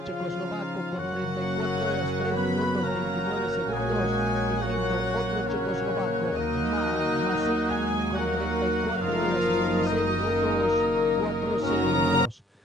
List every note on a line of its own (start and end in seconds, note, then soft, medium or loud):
0.00 0.75 C#3 soft
0.00 1.02 C#3 soft
0.00 0.95 F3 soft
0.00 0.20 G#3 soft
0.00 0.47 F4 soft
0.00 0.51 F4 soft
0.00 0.80 F4 soft
0.00 1.00 F4 soft
0.00 1.02 G#4 soft
0.00 0.45 C#5 soft
0.00 1.89 C#5 soft
0.00 0.95 F5 soft
0.22 0.72 G#3 soft
0.48 0.99 D#4 soft
0.48 1.02 F4 soft
0.74 1.02 G#3 soft
0.96 3.70 F#1 soft
0.96 3.77 F#2 soft
0.96 3.70 F#2 soft
0.96 2.37 F#3 medium
0.96 2.80 F#3 soft
0.96 2.80 A#3 soft
0.96 2.81 A#3 soft
0.96 2.81 C#4 soft
0.96 2.39 F#4 medium
0.96 2.81 F#4 soft
0.96 2.81 C#5 soft
0.96 2.38 F#5 medium
0.96 2.79 F#6 soft
1.21 3.78 C#3 soft
1.44 3.50 F#4 soft
1.68 3.28 A#4 soft
1.90 4.60 C#5 soft
2.14 3.05 F#5 soft
2.35 2.83 B3 medium
2.35 2.84 B4 medium
2.35 2.82 A#5 soft
2.35 2.83 B5 medium
2.60 5.25 C#6 soft
2.83 3.71 F#3 soft
2.83 3.72 A#3 medium
2.83 3.72 A#3 soft
2.83 3.74 A#3 soft
2.83 3.73 C#4 soft
2.83 3.73 F#4 soft
2.83 3.74 A#4 soft
2.83 3.73 C#5 soft
2.83 3.74 A#5 medium
2.83 5.03 A#5 soft
2.83 3.72 F#6 soft
3.06 4.82 F#5 soft
3.29 4.39 A#4 soft
3.52 4.17 F#4 soft
3.73 6.33 A#1 medium
3.73 6.41 A#2 soft
3.73 6.33 A#2 soft
3.73 4.59 F#3 soft
3.73 4.62 G#3 medium
3.73 4.59 A#3 soft
3.73 4.60 A#3 soft
3.73 4.61 C#4 soft
3.73 4.61 F#4 soft
3.73 4.63 G#4 medium
3.73 4.60 C#5 soft
3.73 4.59 G#5 medium
3.73 4.60 F#6 soft
3.96 6.59 A#3 soft
4.18 6.14 F#4 soft
4.40 5.92 A#4 soft
4.60 5.47 F#3 soft
4.60 5.47 F#3 medium
4.60 5.47 A#3 soft
4.60 5.48 C#4 soft
4.60 5.50 F#4 medium
4.60 5.47 C#5 soft
4.60 6.41 C#5 soft
4.60 5.48 F#5 medium
4.60 5.47 F#6 medium
4.64 5.49 F#4 soft
4.83 5.70 F#5 soft
5.04 5.47 A#5 soft
5.27 6.41 C#6 soft
5.48 6.37 C#3 medium
5.48 6.35 F#3 soft
5.48 6.35 A#3 soft
5.48 6.12 C#4 soft
5.48 6.36 C#4 soft
5.48 6.36 F#4 soft
5.48 6.36 C#5 medium
5.48 6.39 C#5 soft
5.48 7.69 A#5 soft
5.48 6.35 F#6 soft
5.71 7.47 F#5 soft
5.93 7.03 A#4 soft
6.15 6.81 F#4 soft
6.35 8.97 D#2 medium
6.35 8.97 D#2 soft
6.35 9.04 D#3 soft
6.35 7.69 D#3 medium
6.35 8.11 F#3 medium
6.35 7.86 A#3 medium
6.35 8.11 A#3 medium
6.35 8.15 D#4 medium
6.35 7.72 D#4 medium
6.35 8.11 F#4 soft
6.35 7.89 A#4 soft
6.35 7.70 D#5 medium
6.35 7.84 F#6 medium
6.60 10.50 A#3 soft
6.83 8.79 F#4 soft
7.04 8.57 A#4 soft
7.27 9.86 D#5 soft
7.48 8.35 F#5 soft
7.70 8.15 G#3 medium
7.70 8.16 G#4 medium
7.70 8.14 G#5 medium
7.70 8.14 A#5 soft
7.93 10.50 D#6 soft
8.13 8.99 F#3 medium
8.13 8.97 A#3 medium
8.13 8.99 A#3 medium
8.13 9.00 D#4 medium
8.13 9.00 F#4 medium
8.13 9.00 F#4 soft
8.13 8.97 A#4 soft
8.13 9.01 F#5 medium
8.13 10.28 A#5 soft
8.13 8.99 F#6 medium
8.18 9.03 F#3 medium
8.36 12.25 F#5 soft
8.59 9.64 A#4 soft
8.80 12.25 F#4 soft
8.99 11.58 F#1 medium
8.99 11.59 F#2 medium
8.99 11.61 F#2 medium
8.99 9.87 D#3 medium
8.99 9.88 F3 medium
8.99 9.84 A#3 medium
8.99 9.85 A#3 medium
8.99 9.85 D#4 medium
8.99 9.89 F4 medium
8.99 9.85 A#4 medium
8.99 9.84 F5 medium
8.99 9.85 D#6 medium
9.23 12.25 F#3 soft
9.44 11.39 D#4 soft
9.65 10.07 A#4 soft
9.85 11.60 D#3 medium
9.85 11.59 A#3 medium
9.85 11.60 A#3 medium
9.85 11.60 D#4 medium
9.85 10.74 D#4 medium
9.85 11.59 A#4 medium
9.85 10.73 D#5 medium
9.85 10.95 D#5 medium
9.85 11.59 D#6 medium
9.90 10.76 D#3 medium
10.08 11.17 A#4 medium
10.30 10.73 A#5 medium
10.51 12.25 D#6 soft
10.74 12.25 A#5 medium
10.96 12.25 D#5 medium
11.18 12.25 A#4 soft
11.40 12.07 D#4 soft
11.62 12.25 F#1 medium
11.62 12.25 F#2 medium
11.62 11.83 F#3 medium
11.62 12.25 A#3 medium
11.62 11.83 C#4 medium
11.62 12.25 C#4 medium
11.62 11.84 F#4 medium
11.62 12.25 A#4 medium
11.62 11.84 A#4 medium
11.62 12.25 A#5 loud
11.62 12.25 D#6 medium
11.84 12.25 C#3 soft
11.84 12.07 D#3 medium
11.84 12.07 A#3 medium
11.84 12.08 D#4 medium
11.84 12.08 C#5 medium
12.06 12.25 F#3 medium
12.06 12.25 C#4 medium
12.06 12.25 D#4 medium
12.06 12.25 F#4 medium
12.06 12.25 A#4 medium